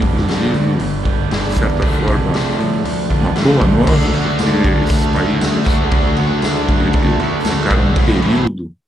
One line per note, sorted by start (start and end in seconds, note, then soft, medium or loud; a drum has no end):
0.00 0.24 F2 medium
0.00 1.03 G2 medium
0.00 0.26 G2 medium
0.00 1.03 D3 medium
0.00 0.26 D3 medium
0.00 1.03 G3 medium
0.00 1.04 B3 medium
0.00 1.04 D4 medium
0.00 1.02 G4 medium
0.00 kick medium
0.00 open hi-hat soft
0.17 snare soft
0.28 0.50 F2 medium
0.28 0.53 G2 medium
0.28 0.53 D3 medium
0.28 0.53 G3 medium
0.28 snare loud
0.28 open hi-hat medium
0.54 0.76 D2 medium
0.54 0.78 G2 medium
0.54 0.78 D3 medium
0.54 open hi-hat medium
0.79 1.02 G1 medium
0.79 1.04 G2 medium
0.79 1.04 D3 medium
0.79 open hi-hat medium
1.03 1.27 G1 medium
1.03 1.29 G2 medium
1.03 1.28 G2 medium
1.03 1.29 D3 medium
1.03 1.30 G3 medium
1.03 1.29 B3 medium
1.03 1.31 D4 medium
1.03 1.29 G4 medium
1.03 kick medium
1.03 open hi-hat soft
1.29 1.53 G1 medium
1.29 1.80 G2 medium
1.29 1.55 G2 medium
1.29 1.80 D3 medium
1.29 1.56 D3 medium
1.29 1.81 G3 medium
1.29 1.56 G3 medium
1.29 1.81 B3 medium
1.29 1.84 D4 medium
1.29 1.82 G4 medium
1.29 snare loud
1.29 open hi-hat medium
1.56 1.79 E2 medium
1.56 1.80 G2 medium
1.56 1.81 D3 medium
1.56 kick medium
1.56 open hi-hat medium
1.82 2.04 D2 medium
1.82 3.09 D3 medium
1.82 2.07 D3 medium
1.82 2.07 F3 medium
1.82 3.10 A3 medium
1.82 2.08 A3 medium
1.82 3.10 D4 medium
1.82 3.09 F4 medium
1.82 kick loud
1.82 open hi-hat medium
2.08 2.30 C3 medium
2.08 2.32 D3 medium
2.08 2.32 F3 medium
2.08 kick medium
2.08 open hi-hat soft
2.34 2.56 C3 medium
2.34 2.58 D3 medium
2.34 2.59 F3 medium
2.34 2.59 A3 medium
2.34 snare loud
2.34 open hi-hat medium
2.59 2.81 A2 medium
2.59 2.83 D3 medium
2.59 2.83 F3 medium
2.59 open hi-hat medium
2.84 3.07 D2 medium
2.84 3.08 D3 medium
2.84 3.08 F3 medium
2.84 open hi-hat medium
3.10 3.32 D2 medium
3.10 3.34 D3 medium
3.10 3.33 D3 medium
3.10 3.34 F3 medium
3.10 3.35 A3 medium
3.10 3.35 D4 medium
3.10 3.34 F4 medium
3.10 kick medium
3.10 open hi-hat soft
3.34 3.58 D2 medium
3.34 3.85 D3 medium
3.34 3.60 D3 medium
3.34 3.61 F3 medium
3.34 3.86 A3 medium
3.34 3.61 A3 medium
3.34 3.87 D4 medium
3.34 3.87 F4 medium
3.34 snare loud
3.34 open hi-hat medium
3.51 snare soft
3.61 3.83 D2 medium
3.61 3.85 D3 medium
3.61 3.85 F3 medium
3.61 kick medium
3.61 open hi-hat soft
3.87 4.12 D2 loud
3.87 5.65 D3 medium
3.87 5.15 D3 medium
3.87 5.67 A3 medium
3.87 5.65 D4 loud
3.87 5.64 F#4 medium
3.87 kick loud
3.87 crash loud
3.87 crash medium
4.13 4.38 D2 loud
4.13 4.64 F#4 medium
4.13 crash medium
4.38 4.64 D2 medium
4.38 5.66 D4 medium
4.38 snare loud
4.38 tambourine loud
4.38 crash medium
4.64 4.89 D2 medium
4.64 5.66 F#4 medium
4.64 kick medium
4.64 crash medium
4.90 5.14 D2 medium
4.90 5.42 A3 medium
4.90 kick loud
4.90 crash medium
5.16 5.40 D2 medium
5.16 5.92 D3 medium
5.16 crash medium
5.41 5.66 D2 loud
5.41 6.96 A3 medium
5.41 snare loud
5.41 tambourine medium
5.41 crash medium
5.65 5.91 D2 medium
5.65 5.89 D3 medium
5.65 5.91 A3 medium
5.65 5.91 D4 medium
5.65 5.90 F#4 medium
5.65 6.17 F#4 medium
5.65 kick medium
5.65 crash medium
5.90 6.16 D2 medium
5.90 7.69 D3 loud
5.90 7.20 D3 medium
5.90 7.71 A3 loud
5.90 7.68 D4 loud
5.90 7.67 F#4 loud
5.90 kick loud
5.90 crash medium
6.17 6.43 D2 medium
6.17 6.68 F#4 medium
6.17 crash medium
6.42 6.68 D2 medium
6.42 7.72 D4 medium
6.42 snare loud
6.42 tambourine medium
6.42 crash medium
6.69 6.93 D2 medium
6.69 7.69 F#4 medium
6.69 kick medium
6.69 crash medium
6.93 7.18 D2 medium
6.93 7.46 A3 medium
6.93 kick loud
6.93 crash medium
7.20 7.44 D2 loud
7.20 7.97 D3 medium
7.20 crash medium
7.45 7.70 D2 loud
7.45 8.47 A3 medium
7.45 snare loud
7.45 tambourine medium
7.45 crash medium
7.68 7.95 B1 medium
7.68 7.96 D3 medium
7.68 7.96 A3 medium
7.68 7.94 D4 medium
7.68 7.94 F#4 medium
7.68 7.96 F#4 medium
7.68 kick medium
7.68 crash medium
7.95 8.21 A1 loud
7.95 8.47 A2 medium
7.95 8.47 E3 medium
7.95 8.47 A3 loud
7.95 8.47 C4 loud
7.95 8.47 E4 loud
7.95 kick loud
7.95 crash medium
8.22 8.46 A1 loud
8.22 8.47 E4 medium
8.22 crash medium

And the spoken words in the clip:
inclusive, de certa forma, uma boa nova, porque esses países eh, eh, ficaram um período